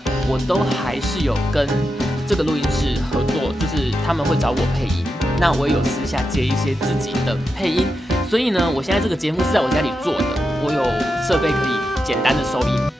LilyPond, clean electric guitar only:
\new Staff \with { instrumentName = "Clean electric guitar" } { \time 4/4 \key f \dorian \tempo 4 = 93 <aes c' d' g'>16 r8. <aes c' d' g'>16 r16 <aes c' d' g'>16 r16 <aes c' d' g'>16 r8. <aes c' d' g'>16 r8 <c' d' g'>16 | <aes c' d' g'>16 r8. <aes c' d' g'>16 r16 <aes c' d' g'>16 r16 <aes c' d' g'>16 r8. <aes c' d' g'>16 r8 <c' d' g'>16 | <aes c' d' g'>16 r8. <aes c' d' g'>16 r16 <aes c' d' g'>16 r16 <aes c' d' g'>16 r8. <aes c' d' g'>16 r8 <c' d' g'>16 | <c' d' f'>16 r16 <c' d' f'>16 r8 <c' d' f'>16 r16 <c' d' f'>16 r8 <c' d' f'>16 r16 <c' d' f'>16 r8 <c' d' f'>16 |
r1 | }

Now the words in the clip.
我都还是有跟这个录音室合作，就是他们会找我配音，那我有私下接一些自己的配音。所以呢，我现在这个节目是在我家里做的，我有设备可以简单的收音。